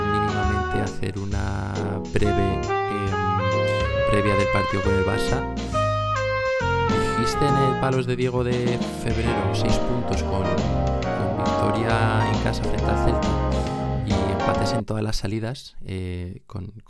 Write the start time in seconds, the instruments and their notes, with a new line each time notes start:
Already playing: upright bass D#2, saxophone section G#4
0.28 saxophone section F#4, snare, open hi-hat
0.42 upright bass D#2, open hi-hat
0.73 grand piano G#3 C#4 F#4 A#4
0.86 closed hi-hat
1.16 muted upright bass stroke, open hi-hat
1.31 upright bass D2, open hi-hat
1.75 grand piano F#3 B3 E4 G#4, cross-stick, closed hi-hat
2.05 open hi-hat
2.19 upright bass C#2, open hi-hat
2.25 saxophone section F4
2.49 grand piano F3 A#3 D#4 G4
2.63 upright bass G#2, closed hi-hat
2.68 saxophone section G4
3.06 upright bass G#2, open hi-hat
3.12 saxophone section G#4
3.39 saxophone section C5
3.51 grand piano F3 A#3 D#4 G4, cross-stick, closed hi-hat
3.80 kick, ride
3.84 saxophone section C#5
3.95 upright bass A#1
4.26 saxophone section C5
4.39 closed hi-hat
4.68 saxophone section C#5, muted upright bass stroke, open hi-hat
4.83 upright bass D#2, saxophone section A#4, open hi-hat
5.12 grand piano G3 C4 F4 A#4
5.27 upright bass A#1, cross-stick, closed hi-hat
5.56 snare, open hi-hat
5.72 upright bass G#1, saxophone section D#5, open hi-hat
6.14 saxophone section C5, closed hi-hat
6.45 muted upright bass stroke, open hi-hat
6.59 upright bass F1, saxophone section A#4, open hi-hat
6.87 grand piano G3 C4 F4 A4, saxophone section A4, snare, ride
7.19 upright bass C2
7.32 upright bass A1, saxophone section G#4
7.48 upright bass A#1, grand piano F3 A#3 D#4 G#4, open hi-hat
7.92 closed hi-hat
8.21 open hi-hat
8.36 upright bass D#2
8.51 snare
8.65 grand piano F3 A#3 D#4 F4, snare
8.80 snare
9.10 kick, crash
9.25 upright bass G#2, grand piano F3 A#3 D#4 G4, trombone section G3 A#3 C#4 F4, trumpet section G4 A#4 C5 G#5
9.57 trombone section G3 A#3 C4 D#4
9.69 upright bass F2, snare, hi-hat pedal, ride
10.01 trombone section D#3 G3 A#3 C4
10.13 upright bass D#2, trombone section D#3, ride
10.17 trombone section C3 G3 A#3
10.43 grand piano F3 A#3 D#4 G4, trumpet section G4 A#4 C5 D#5
10.57 upright bass C2, trombone section D#3 G3 A#3 C4, snare, hi-hat pedal, ride
10.87 ride
11.01 upright bass A#1, trombone section D#3 F#3 A#3 C#4, trumpet section D#4 A#4 C#5 F#5, ride
11.34 trombone section F#3 A#3 C#4 D#4
11.45 upright bass F#1, snare, hi-hat pedal, ride
11.75 trombone section D#3 A#3 C4 F#4, ride
11.90 upright bass G#1, ride
12.20 trumpet section F#4 A#4 C5 A#5
12.33 upright bass A#1, snare, hi-hat pedal, ride
12.63 grand piano A#3 D#4 G#4 C5, ride
12.78 upright bass C#2, trombone section G#3 C4 D#4 F4, ride
13.08 trombone section F3 G#3 C4 D#4
13.22 upright bass C2, snare, hi-hat pedal, ride
13.52 trombone section D#3 F3 G#3 C4, snare, ride
13.66 upright bass C#2, ride
13.81 upright bass C2
13.96 upright bass G#1
14.09 upright bass D#2, trombone section C3 D#3 G3 A#3, snare, hi-hat pedal, ride
14.39 trombone section F3 G3 A#3 C#4, trumpet section F4 A#4 C#5 G5, ride
14.54 upright bass G2, grand piano G3 C4 F4 A#4, ride